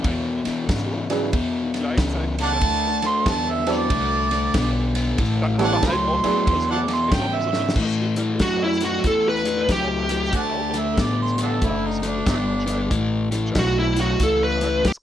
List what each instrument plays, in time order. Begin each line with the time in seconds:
0.04 upright bass E2, overdriven electric guitar E2 B2, kick, ride
0.45 overdriven electric guitar E2 B2, muted upright bass stroke, snare, ride
0.69 overdriven electric guitar E2 C#3, upright bass G#2, kick, snare, ride
1.10 overdriven electric guitar E2 C#3, upright piano F#3 B3 D4 E4 G#4, snare, ride
1.33 upright bass E2, overdriven electric guitar E2 B2, kick, ride
1.74 overdriven electric guitar E2 B2, snare, ride
1.97 upright bass C#2, overdriven electric guitar E2 C#3, kick, snare, ride
2.39 overdriven electric guitar E2 C#3, harmonica D5 F#5 A5, snare, ride
2.61 upright bass D2, overdriven electric guitar D3 A3, kick, ride
3.02 overdriven electric guitar D3 A3, harmonica C6, snare, ride
3.26 upright bass E2, overdriven electric guitar D3 B3, harmonica A5, kick, snare, ride
3.50 harmonica E5
3.67 overdriven electric guitar D3 B3, upright piano F#3 C4 D4 E4 A4, snare, ride
3.71 harmonica D5
3.90 upright bass C2, overdriven electric guitar D3 A3, kick, ride
4.31 overdriven electric guitar D3 A3, snare, ride
4.54 upright bass B1, overdriven electric guitar D3 B3, kick, snare, ride
4.95 overdriven electric guitar D3 B3, snare, ride
5.18 upright bass A1, overdriven electric guitar A2 E3, kick, ride
5.58 overdriven electric guitar A2 E3, upright piano G3 B3 C#4 E4 A4, snare, ride
5.64 harmonica D5 F#5 A5
5.83 upright bass C#2, overdriven electric guitar A2 F#3, harmonica C6, kick, snare, ride
6.23 overdriven electric guitar A2 F#3, upright piano F#3 B3 D4 E4 G#4, muted upright bass stroke, snare, ride
6.47 overdriven electric guitar E2 B2, upright bass E2, kick, ride
6.71 harmonica F#5 A5 D6
6.88 overdriven electric guitar E2 B2, snare, ride
6.93 harmonica C6
7.12 overdriven electric guitar E2 C#3, upright bass G#2, harmonica G5, kick, snare, ride
7.35 harmonica E5
7.52 overdriven electric guitar E2 C#3, snare
7.69 snare
7.76 upright bass A2, overdriven electric guitar A2 E3, kick, crash
8.16 overdriven electric guitar A2 E3, snare, closed hi-hat
8.39 upright bass F#2, overdriven electric guitar A2 F#3, lead electric guitar F#4, kick, snare, closed hi-hat
8.64 lead electric guitar E4
8.81 overdriven electric guitar A2 F#3, snare, closed hi-hat
8.85 lead electric guitar F#4
9.04 upright bass E2, overdriven electric guitar A2 E3, lead electric guitar A4, kick, closed hi-hat
9.29 lead electric guitar B4
9.45 overdriven electric guitar A2 E3, snare, closed hi-hat
9.69 upright bass C#2, overdriven electric guitar A2 F#3, lead electric guitar G4, kick, snare, closed hi-hat
10.09 overdriven electric guitar A2 F#3, snare, closed hi-hat
10.33 upright bass D2, overdriven electric guitar D3 A3, harmonica D5 F#5 A5, kick, closed hi-hat
10.74 overdriven electric guitar D3 A3, snare, closed hi-hat
10.79 harmonica E5
10.98 upright bass A1, overdriven electric guitar D3 B3, harmonica D5, kick, snare, closed hi-hat
11.22 harmonica C5
11.38 overdriven electric guitar D3 B3, snare, closed hi-hat
11.42 harmonica D4 F#4 A4
11.62 upright bass F#1, overdriven electric guitar D3 A3, harmonica E4, kick, closed hi-hat
11.86 harmonica D#4
12.02 overdriven electric guitar D3 A3, snare, closed hi-hat
12.08 harmonica D4
12.26 upright bass G1, overdriven electric guitar D3 B3, harmonica F#3 A3 D4, kick, snare, closed hi-hat
12.66 overdriven electric guitar D3 B3, snare, closed hi-hat
12.90 upright bass A1, overdriven electric guitar A2 E3, kick, snare, closed hi-hat
13.31 overdriven electric guitar A2 E3, snare, closed hi-hat
13.55 upright bass B1, overdriven electric guitar A2 F#3, lead electric guitar F#4, kick, snare, closed hi-hat
13.79 lead electric guitar E4
13.96 overdriven electric guitar A2 F#3, snare, closed hi-hat
14.01 lead electric guitar F#4
14.20 upright bass C#2, overdriven electric guitar A2 E3, lead electric guitar A4, kick, closed hi-hat
14.44 lead electric guitar B4
14.61 overdriven electric guitar A2 E3, snare, closed hi-hat
14.85 upright bass D2, overdriven electric guitar A2 F#3, lead electric guitar G4, kick, snare, closed hi-hat